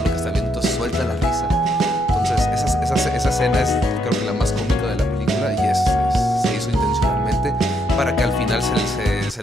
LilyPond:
<<
  \new Staff \with { instrumentName = "Vibraphone" } { \time 4/4 \key e \major \tempo 4 = 103 e''4. r8 gis''8 gis''4 fis''8~ | fis''2~ fis''8 r4. | r4 e''8 fis''4. r8 ais''8 | gis''2.~ gis''8 r8 | }
  \new Staff \with { instrumentName = "Grand piano" } { \time 4/4 \key e \major <b e' gis' e''>8 <b e' gis' e''>8 <b e' gis' e''>8 <b e' gis' e''>8 <b e' gis' e''>8 <b e' gis' cis''>8 <b e' gis' b'>8 <b e' gis' e''>8 | <b dis' gis' dis''>8 <b dis' gis' dis''>8 <b dis' gis' cis''>8 <b dis' gis' b'>8 <b dis' gis' dis''>8 <b dis' gis' cis''>8 <b dis' gis'>8 <b dis' gis' cis''>8 | <ais cis' fis' cis''>8 <ais cis' fis' cis''>8 <ais cis' fis' cis''>8 <ais cis' fis' cis''>8 <ais cis' fis' cis''>8 <ais cis' fis' cis''>8 <ais cis' fis' cis''>8 <ais cis' fis' gis'>8 | <b e' gis' e''>8 <b e' gis' e''>8 <b e' gis' e''>8 <b e' gis' e''>8 <b dis' fis' dis''>8 <b dis' fis' dis''>8 <b dis' fis' fis''>8 <b dis' fis' dis''>8 | }
  \new Staff \with { instrumentName = "Grand piano" } { \clef bass \time 4/4 \key e \major e4. r2 r8 | gis,4. r4 b''8 dis''4 | ais,4. r2 r8 | b,4. r8 b,4. r8 | }
  \new Staff \with { instrumentName = "Clean electric guitar" } { \time 4/4 \key e \major r1 | r4. r16 <gis' b'>16 gis'16 <dis' fis'>16 <b dis'>16 <gis b>4~ <gis b>16 | r1 | r4. <cis' e'>8 <b dis'>16 <dis' fis'>16 gis'16 <dis' fis'>4~ <dis' fis'>16 | }
  \new Staff \with { instrumentName = "Picked electric bass" } { \clef bass \time 4/4 \key e \major e,8 b,,4 e,8 b,,8 e4 fis,,8 | gis,,8 dis,8 cis,8 b,,8 dis,8 gis,4 gis,,8 | ais,,8 cis,8 gis,8 fis,8 cis,8 ais,8 ais,8 cis,8 | b,,8 b,,8 fis,8 e,8 b,,8 b,,4 gis,,8 | }
  \new DrumStaff \with { instrumentName = "Drums" } \drummode { \time 4/4 <hh bd>8 <hh bd>8 <hh sn>8 <hh sn>8 <hh bd>8 <hh bd>16 sn16 <hh sn>8 <hho bd>16 sn16 | <hh bd>8 <hh bd>8 <hh sn>8 <hh bd>8 <hh bd>8 <hh bd>8 <hh sn>8 <hho bd>16 sn16 | <hh bd>8 <hh bd>8 <hh sn>8 hh8 <hh bd>8 <hh bd>8 <hh sn>8 <hho bd>8 | <hh bd>8 <hh bd>8 <hh sn>8 <hh bd sn>8 <hh bd>8 hh8 <hh sn>8 <hh bd>16 sn16 | }
>>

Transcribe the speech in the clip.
lo que está viendo, entonces suelta la risa. Entonces, esa, esa, esa escena es creo que la más cómica de la película y es, se hizo intencionalmente para que al final se, se, se,